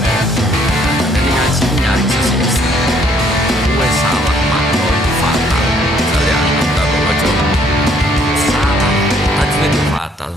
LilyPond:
<<
  \new Staff \with { instrumentName = "Overdriven electric guitar" } { \clef bass \time 4/4 \key d \dorian \tempo 4 = 193 <a, e a>8 <a, e>8 <a, e>8 <a, e a>8 <d a d'>8 <d a d'>8 <d a>8 <f, c f>8 | <f, c f>8 <f, c>8 <f, c>8 <c g c'>8 <c g>8 <c g c'>8 <c g>8 <c g>8 | <e, b, e>8 <e, b, e>8 <e, b, e>8 <a, e a>8 <a, e a>8 <a, e a>8 <a, e a>8 <d a d'>8 | <d a d'>8 <d a d'>8 <d a d'>8 <d a d'>8 <d a d'>8 <d a d'>8 <d a d'>8 <d a d'>8 |
<e, b, e>8 <e, b, e>8 <e, b, e>8 <a, e a>8 <a, e a>8 <a, e a>8 <a, e a>8 <d a d'>8 | <d a d'>8 <d a d'>8 <d a d'>8 <d a d'>8 <d a d'>8 <d a d'>8 <g, d g>8 <g, d g>8 | <d a d'>4. <d a d'>2 <g, d g>8~ | <g, d g>4 <g, d g>2~ <g, d g>8 r8 | }
  \new Staff \with { instrumentName = "Picked electric bass" } { \clef bass \time 4/4 \key d \dorian a,,8 a,,8 e,8 cis,8 d,8 d,8 e,8 f,,8 | f,,8 f,,8 b,,8 c,8 c,8 c,8 c,8 a,8 | e,,4 e,,8 e,,8 e,,8 e,,8 b,,8 d,8 | d,4 d,8 d,8 d,8 d,8 a,8 a,8 |
e,,4 e,,8 e,,8 e,,8 e,,8 e,8 d,8 | d,4 d,8 d,8 d,8 d,8 g,,8 d,8 | d,8 d,8 d,4 d,4 fis,,8 g,,8 | g,,8 g,,8 g,,8 g,,8 d,8 g,,8 d,4 | }
  \new DrumStaff \with { instrumentName = "Drums" } \drummode { \time 4/4 <hho bd>8 hho8 <hho sn>8 hho8 <hho bd>8 <hho bd>8 <hho sn>8 <hho bd>8 | hho8 hho8 <hho sn>8 <hho bd>8 sn8 sn8 sn8 sn8 | <cymc bd>4 <hho sn>8 bd8 hho4 <hho sn>8 bd8 | hho4 <hho sn>8 <cymc bd>8 r4 <hho sn>8 bd8 |
<hho bd>4 <hho sn>8 <cymc bd>8 r4 <hho sn>8 <cymc bd>8 | r4 <hho sn>8 <cymc bd>8 r4 sn8 tomfh8 | <cymc bd>4 <cymc sn>8 bd8 <cymc bd>4 <cymc sn>8 bd8 | cymc4 <cymc sn>8 bd8 <cymc bd>4 <cymc sn>4 | }
>>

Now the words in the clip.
Digodo dolanan. Dadi ngaji ku nyari sisi ekstrimnya kue salah makna yo fatal. Misalnya an amta bawa salah tajwid yo fatal.